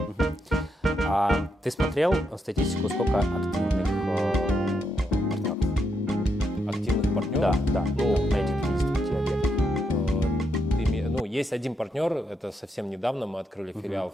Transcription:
0.19 fingered electric bass D#2, tenor saxophone D#3, reed electric piano A#3 C#4 D#4, clean electric guitar C#4 D#4 G#4, alto saxophone A#4, kick, snare
0.51 fingered electric bass D#2, tenor saxophone D#3, reed electric piano A#3 C#4 D#4, clean electric guitar C#4 D#4 G#4, alto saxophone A#4, kick, snare
0.84 fingered electric bass D#2, tenor saxophone D#3, reed electric piano A#3 C#4 D#4, clean electric guitar C#4 D#4 G#4, alto saxophone A#4, kick, snare
0.98 fingered electric bass D#2, tenor saxophone D#3, reed electric piano A#3 C#4 D#4, clean electric guitar C#4 D#4 G#4, alto saxophone A#4, kick, snare
1.29 fingered electric bass D#2, tenor saxophone D#3, reed electric piano A#3 C#4 D#4, clean electric guitar C#4 D#4 G#4, alto saxophone A#4, kick, snare
1.79 fingered electric bass D#2, tenor saxophone D#3, reed electric piano A#3 C#4 D#4, clean electric guitar C#4 D#4 G#4, alto saxophone A#4, kick, snare
2.10 fingered electric bass D#2, tenor saxophone D#3, reed electric piano A#3 C#4 D#4, clean electric guitar C#4 D#4 G#4, alto saxophone A#4, kick, snare
2.57 fingered electric bass F2, reed electric piano G#3 A#3 C4 D#4 G4, clean electric guitar G#3 A#3 D#4 G4, kick, crash
2.76 cross-stick
2.89 reed electric piano G#3 A#3 C4 D#4 G4, alto saxophone G4, muted clean electric guitar stroke, cross-stick, ride
3.07 fingered electric bass C2, clean electric guitar A#3 D#4 G4, kick, ride
3.21 fingered electric bass F2, alto saxophone F4, kick, cross-stick, ride
3.39 muted clean electric guitar stroke
3.53 fingered electric bass F2, clean electric guitar G#3 A#3 D#4 G4, alto saxophone D#4, cross-stick, ride
3.70 fingered electric bass F#2, muted clean electric guitar stroke, kick, ride
3.84 fingered electric bass G2, clean electric guitar A#3 C#4 G4, alto saxophone G4, kick, cross-stick, ride
4.02 fingered electric bass G2, muted clean electric guitar stroke
4.17 cross-stick, ride
4.33 reed electric piano G3 A#3 C#4 D#4 F4, muted clean electric guitar stroke, muted fingered electric bass stroke, kick, cross-stick, ride
4.48 fingered electric bass G2, clean electric guitar A#3 C#4 G4, alto saxophone F4, kick, ride
4.68 cross-stick
4.80 muted clean electric guitar stroke, ride
4.97 muted clean electric guitar stroke, kick, cross-stick, ride
5.11 fingered electric bass G#2, clean electric guitar F3 C4 D#4 G#4, reed electric piano G#3 A#3 C4 D#4 F4, kick, ride
5.31 cross-stick
5.43 reed electric piano G#3 A#3 C4 D#4 F4, muted clean electric guitar stroke, cross-stick, ride
5.61 fingered electric bass D#2, clean electric guitar C4 D#4 G#4, kick, ride
5.76 fingered electric bass G#2, muted clean electric guitar stroke, kick, cross-stick, ride
5.93 muted clean electric guitar stroke
6.07 fingered electric bass G#2, clean electric guitar F3 C4 D#4 G#4, cross-stick, ride
6.24 fingered electric bass G#2, muted clean electric guitar stroke, kick, ride
6.39 clean electric guitar F3 C4 D#4 G#4, kick, cross-stick, ride
6.57 fingered electric bass G#2, muted clean electric guitar stroke
6.72 cross-stick, ride
6.88 reed electric piano G#3 A#3 C4 D#4 G4, muted clean electric guitar stroke, kick, cross-stick, ride
7.04 fingered electric bass G#2, clean electric guitar F3 C4 D#4 G#4, kick, ride
7.22 cross-stick
7.34 fingered electric bass C#2, reed electric piano G#3 C4 C#4 D#4 F4, muted clean electric guitar stroke, ride
7.53 muted clean electric guitar stroke, kick, cross-stick, ride
7.67 clean electric guitar F3 C4 D#4 G#4, kick, ride
7.86 cross-stick
7.98 reed electric piano G#3 C4 C#4 D#4 F4, alto saxophone G#4, muted clean electric guitar stroke, cross-stick, ride
8.16 fingered electric bass G#1, clean electric guitar C4 D#4 G#4, kick, ride
8.30 fingered electric bass C#2, alto saxophone G4, muted clean electric guitar stroke, kick, cross-stick, ride
8.48 muted clean electric guitar stroke
8.62 fingered electric bass C#2, clean electric guitar F3 C4 D#4 G#4, alto saxophone F4, cross-stick, ride
8.80 fingered electric bass C#3, muted clean electric guitar stroke, kick, ride
8.94 clean electric guitar F3 C4 D#4 G#4, alto saxophone G#4, kick, cross-stick, ride
9.11 fingered electric bass C#2, muted clean electric guitar stroke
9.26 cross-stick, ride
9.43 reed electric piano G#3 C4 C#4 D#4 F4, muted clean electric guitar stroke, kick, cross-stick, ride
9.58 fingered electric bass C#2, clean electric guitar F3 C4 D#4 G#4, alto saxophone G4, kick, ride
9.76 cross-stick
9.89 fingered electric bass D#2, reed electric piano G#3 A#3 C#4 D#4 F4, muted clean electric guitar stroke, ride
10.08 muted clean electric guitar stroke, kick, cross-stick, ride
10.22 clean electric guitar A#3 C#4 G#4, kick, ride
10.40 cross-stick
10.53 reed electric piano G#3 A#3 C#4 D#4 G4, muted clean electric guitar stroke, cross-stick, ride
10.71 fingered electric bass A#1, clean electric guitar C#4 G#4, kick, ride
10.85 fingered electric bass D#2, muted clean electric guitar stroke, kick, cross-stick, ride
11.03 muted clean electric guitar stroke
11.17 clean electric guitar A#3

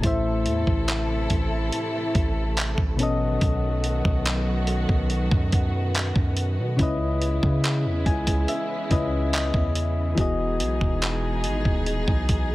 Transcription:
0.01 808-style bass A1, synth keys A2 A3 E4, string section C3 E3 A3 E4 A4, kick, closed hi-hat
0.05 synth keys C5 E5
0.46 808-style bass E2, closed hi-hat
0.67 808-style bass A1, kick
0.88 clap, closed hi-hat
1.30 808-style bass A1, kick, closed hi-hat
1.72 closed hi-hat
2.15 808-style bass A1, kick, closed hi-hat
2.57 clap, closed hi-hat
2.78 808-style bass A1, kick
2.97 synth keys B2 B3 C#4, string section D#3 F#3 B3 F#4, closed hi-hat
3.01 synth keys A4 D#5
3.41 808-style bass B1, kick, closed hi-hat
3.84 closed hi-hat
4.05 808-style bass B1, kick
4.26 clap, closed hi-hat
4.67 closed hi-hat
4.89 808-style bass B1, kick
5.10 closed hi-hat
5.31 808-style bass F#2, kick
5.52 kick, closed hi-hat
5.95 clap, closed hi-hat
6.16 808-style bass F#2, kick
6.37 closed hi-hat
6.58 808-style bass B2
6.77 808-style bass C#2, synth keys C#3 C#4 E4, string section C#3 E3 G#3 E4, kick, closed hi-hat
6.81 synth keys B4 D#5
7.22 closed hi-hat
7.43 808-style bass C#3, kick
7.64 clap, closed hi-hat
7.85 808-style bass E2
8.06 808-style bass C#2, synth keys G#5, kick, closed hi-hat
8.27 kick, closed hi-hat
8.48 synth keys E5, closed hi-hat
8.89 808-style bass C#2, synth keys C#3 C#4 E4 B4 D#5, kick, closed hi-hat
9.33 synth keys D#5, clap, closed hi-hat
9.54 808-style bass E2, kick
9.75 closed hi-hat
10.15 808-style bass E1, string section B2 G#3 D#4 G#4, synth keys E3 B3 F#4, kick, closed hi-hat
10.20 synth keys G#4 D#5
10.60 808-style bass B1, closed hi-hat
10.81 808-style bass E1, kick
11.02 clap, closed hi-hat
11.44 808-style bass G#1, closed hi-hat
11.65 808-style bass D#1, kick
11.86 closed hi-hat
12.08 808-style bass B1, kick
12.29 kick, closed hi-hat

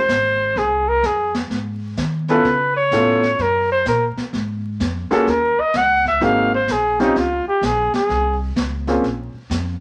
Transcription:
Already playing: trumpet C5
0.09 upright bass G#1, snare, hi-hat pedal
0.56 upright bass C2, trumpet G#4, brush sweep, snare
0.88 trumpet A#4
1.03 upright bass F2, trumpet G#4, snare, hi-hat pedal
1.35 snare
1.50 upright bass G#2, brush sweep, snare
1.97 upright bass D#3, snare, hi-hat pedal
2.28 grand piano B3 C#4 E4 F4 A4, trumpet B4, snare
2.44 upright bass C#3, brush sweep, snare
2.76 trumpet C#5
2.91 upright bass A2, grand piano B3 C#4 E4 F4 A4, snare, hi-hat pedal
3.23 snare
3.38 upright bass F#2, trumpet A#4, brush sweep, snare
3.72 trumpet C5
3.85 upright bass A#2, trumpet A#4, snare, hi-hat pedal
4.17 muted upright bass stroke, snare
4.33 upright bass G#2, brush sweep, snare
4.80 upright bass F2, snare, hi-hat pedal
5.11 grand piano A#3 C#4 F4 F#4 G#4, trumpet A4, muted upright bass stroke, snare
5.27 upright bass D#2, trumpet A#4, brush sweep, snare
5.58 trumpet D#5, muted upright bass stroke
5.74 upright bass C#2, trumpet F#5, snare, hi-hat pedal
6.05 trumpet E5, kick, snare
6.20 upright bass G#1, grand piano A#3 C4 D#4 F#4 G#4, trumpet F5, brush sweep, snare
6.55 trumpet C5
6.68 upright bass A#1, trumpet G#4, snare, hi-hat pedal
7.00 grand piano C4 C#4 D#4 F4 G4, trumpet D#4, snare
7.15 upright bass C#2, trumpet F4, brush sweep, snare
7.46 trumpet G4, muted upright bass stroke
7.61 upright bass A#1, trumpet G#4, snare, hi-hat pedal
7.93 trumpet G#4, muted upright bass stroke, snare
8.09 upright bass C2, brush sweep, snare
8.56 upright bass C#2, snare, hi-hat pedal
8.87 grand piano A#3 C4 C#4 F4 G#4, snare
9.03 upright bass A#1, brush sweep, snare
9.34 muted upright bass stroke
9.50 upright bass F2, snare, hi-hat pedal

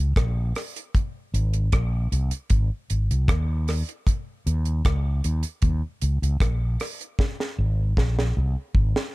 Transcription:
0.00 fretless electric bass C#2
0.16 fretless electric bass A#1, kick, cross-stick, closed hi-hat
0.55 cross-stick, open hi-hat
0.76 closed hi-hat
0.95 kick, closed hi-hat
1.34 fretless electric bass G#1, closed hi-hat
1.53 closed hi-hat
1.72 fretless electric bass A#1, kick, cross-stick, closed hi-hat
2.12 fretless electric bass C2, closed hi-hat
2.31 closed hi-hat
2.50 fretless electric bass G#1, kick, closed hi-hat
2.90 fretless electric bass G#1, closed hi-hat
3.11 fretless electric bass C2, closed hi-hat
3.28 fretless electric bass D#2, kick, cross-stick, closed hi-hat
3.68 cross-stick, open hi-hat
3.89 closed hi-hat
4.07 kick, closed hi-hat
4.46 fretless electric bass D#2, closed hi-hat
4.65 closed hi-hat
4.85 fretless electric bass C#2, kick, cross-stick, closed hi-hat
5.24 fretless electric bass D#2, closed hi-hat
5.43 closed hi-hat
5.62 fretless electric bass D#2, kick, closed hi-hat
6.02 fretless electric bass C#2, closed hi-hat
6.22 fretless electric bass C#2, closed hi-hat
6.40 fretless electric bass A#1, kick, cross-stick, closed hi-hat
6.80 cross-stick, open hi-hat
7.01 closed hi-hat
7.19 kick, snare
7.40 snare
7.58 fretless electric bass G#1
7.97 fretless electric bass A#1, kick, snare
8.19 snare
8.37 fretless electric bass C2
8.75 fretless electric bass G#1, kick
8.96 snare

